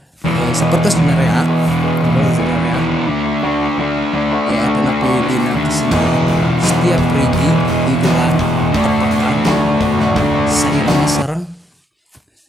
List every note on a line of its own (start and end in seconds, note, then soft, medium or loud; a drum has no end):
0.24 0.48 E1 medium
0.24 0.59 E2 medium
0.24 0.60 B2 medium
0.24 0.60 E3 medium
0.42 muted clean electric guitar stroke soft
0.59 0.83 E1 medium
0.59 0.95 E2 medium
0.59 0.96 B2 medium
0.59 0.83 E3 medium
0.59 0.96 E3 medium
0.59 0.83 G#3 medium
0.59 0.83 B3 medium
0.59 0.84 G#4 medium
0.95 1.42 E1 medium
0.95 1.30 E2 medium
0.95 1.30 B2 medium
0.95 1.30 E3 medium
0.95 muted clean electric guitar stroke soft
1.31 1.65 E2 medium
1.31 1.66 B2 medium
1.31 1.66 E3 medium
1.49 1.64 E3 medium
1.49 1.65 G#3 medium
1.49 1.65 B3 medium
1.49 1.65 G#4 medium
1.65 1.90 E1 medium
1.65 2.00 E2 medium
1.65 2.01 B2 medium
1.65 2.02 E3 medium
1.65 muted clean electric guitar stroke soft
1.83 2.07 E3 medium
1.83 2.07 G#3 medium
1.83 2.07 B3 medium
1.83 2.07 G#4 medium
2.02 2.26 E1 medium
2.02 2.36 E2 medium
2.02 2.37 B2 medium
2.02 2.37 E3 medium
2.18 2.43 E3 medium
2.18 2.42 G#3 medium
2.18 2.42 B3 medium
2.18 2.42 G#4 medium
2.38 2.62 E1 medium
2.38 2.72 E2 medium
2.38 2.73 B2 medium
2.38 2.74 E3 medium
2.54 muted clean electric guitar stroke soft
2.72 2.96 D#2 medium
2.72 3.06 E2 medium
2.72 3.07 B2 medium
2.72 3.07 E3 medium
3.08 3.31 D2 medium
3.08 3.43 D3 medium
3.08 3.43 A3 medium
3.08 3.44 D4 medium
3.25 muted clean electric guitar stroke soft
3.42 3.67 D2 medium
3.42 3.66 D3 medium
3.42 3.78 D3 medium
3.42 3.66 A3 medium
3.42 3.79 A3 medium
3.42 3.66 D4 medium
3.42 3.80 D4 medium
3.42 3.66 F#4 medium
3.78 4.02 D2 medium
3.78 4.13 D3 medium
3.78 4.13 A3 medium
3.78 4.14 D4 medium
3.78 muted clean electric guitar stroke soft
4.13 4.37 D2 medium
4.13 4.49 D3 medium
4.13 4.50 A3 medium
4.13 4.50 D4 medium
4.31 4.47 D3 medium
4.31 4.48 A3 medium
4.31 4.48 D4 medium
4.31 4.48 F#4 medium
4.49 4.73 D2 medium
4.49 4.84 D3 medium
4.49 4.85 A3 medium
4.49 4.85 D4 medium
4.49 muted clean electric guitar stroke soft
4.67 4.91 D3 medium
4.67 4.91 A3 medium
4.67 4.91 D4 medium
4.67 4.90 F#4 medium
4.84 5.08 D2 medium
4.84 5.19 D3 medium
4.84 5.20 A3 medium
4.84 5.20 D4 medium
5.02 5.26 D3 medium
5.02 5.26 A3 medium
5.02 5.26 D4 medium
5.02 5.26 F#4 medium
5.20 5.43 A2 medium
5.20 5.54 D3 medium
5.20 5.55 A3 medium
5.20 5.55 D4 medium
5.39 muted clean electric guitar stroke soft
5.54 5.78 D#2 medium
5.54 5.89 D3 medium
5.54 5.90 A3 medium
5.54 5.90 D4 medium
5.90 6.19 E1 medium
5.90 7.30 E2 medium
5.90 6.60 E2 medium
5.90 6.60 B2 medium
5.90 7.31 B2 medium
5.90 6.43 E3 medium
5.90 7.32 E3 medium
5.90 6.43 G#3 medium
5.90 6.43 B3 medium
5.90 6.42 G#4 medium
5.90 kick medium
5.90 crash medium
6.26 6.53 C#2 medium
6.26 open hi-hat soft
6.43 muted clean electric guitar stroke soft
6.61 6.89 E1 medium
6.61 7.32 E2 medium
6.61 7.33 B2 medium
6.61 6.96 E3 medium
6.61 6.97 G#3 medium
6.61 6.98 B3 medium
6.61 6.98 G#4 medium
6.61 snare loud
6.61 open hi-hat medium
6.97 7.25 C#2 medium
6.97 7.16 E3 medium
6.97 7.15 G#3 medium
6.97 7.14 B3 medium
6.97 7.13 G#4 medium
6.97 kick medium
6.97 open hi-hat soft
7.14 7.51 E3 medium
7.14 7.50 G#3 medium
7.14 7.50 B3 medium
7.14 7.49 G#4 medium
7.32 7.60 E1 medium
7.32 8.72 E2 medium
7.32 8.72 B2 medium
7.32 8.73 E3 medium
7.32 kick medium
7.32 open hi-hat medium
7.50 7.67 E3 soft
7.50 7.67 G#3 soft
7.50 7.68 B3 medium
7.50 7.69 G#4 medium
7.68 7.96 E1 medium
7.68 7.86 E3 medium
7.68 7.86 G#3 medium
7.68 7.85 B3 medium
7.68 7.85 G#4 medium
7.68 open hi-hat soft
7.86 muted clean electric guitar stroke soft
8.03 8.32 E1 medium
8.03 8.72 E2 medium
8.03 8.72 B2 medium
8.03 8.37 E3 medium
8.03 8.38 G#3 medium
8.03 8.39 B3 medium
8.03 8.39 G#4 medium
8.03 snare medium
8.03 open hi-hat medium
8.39 8.66 E1 medium
8.39 8.58 E3 medium
8.39 8.58 G#3 medium
8.39 8.57 B3 medium
8.39 8.56 G#4 medium
8.39 kick medium
8.39 open hi-hat soft
8.57 8.74 E3 medium
8.57 8.73 G#3 medium
8.57 8.73 B3 medium
8.57 8.72 G#4 medium
8.72 9.01 D2 medium
8.72 10.12 D3 medium
8.72 9.44 D3 medium
8.72 10.13 A3 medium
8.72 9.27 A3 medium
8.72 10.14 D4 medium
8.72 kick medium
8.72 open hi-hat medium
8.76 9.27 D4 medium
8.76 9.27 F#4 medium
9.11 9.38 B2 medium
9.11 open hi-hat soft
9.28 muted clean electric guitar stroke soft
9.45 9.72 D2 medium
9.45 9.79 D3 medium
9.45 9.79 A3 medium
9.45 9.80 D4 medium
9.45 9.81 F#4 medium
9.45 snare loud
9.45 open hi-hat medium
9.80 10.08 B2 medium
9.80 10.33 D3 medium
9.80 9.98 A3 medium
9.80 9.97 D4 medium
9.80 9.96 F#4 medium
9.80 kick medium
9.80 open hi-hat soft
9.98 10.34 A3 medium
9.98 10.33 D4 medium
9.98 10.32 F#4 medium
9.98 snare soft
10.14 10.43 D2 medium
10.14 11.22 D3 medium
10.14 11.22 A3 medium
10.14 11.22 D4 medium
10.14 kick medium
10.14 open hi-hat soft
10.33 10.50 A3 soft
10.33 10.51 D4 medium
10.33 10.52 F#4 medium
10.50 10.78 D2 medium
10.50 10.85 D3 medium
10.50 10.69 A3 medium
10.50 10.69 D4 medium
10.50 10.68 F#4 medium
10.50 open hi-hat soft
10.69 muted clean electric guitar stroke soft
10.69 snare soft
10.86 11.13 D2 medium
10.86 11.20 D3 medium
10.86 11.21 A3 medium
10.86 11.22 D4 medium
10.86 11.22 F#4 medium
10.86 snare medium
10.86 open hi-hat medium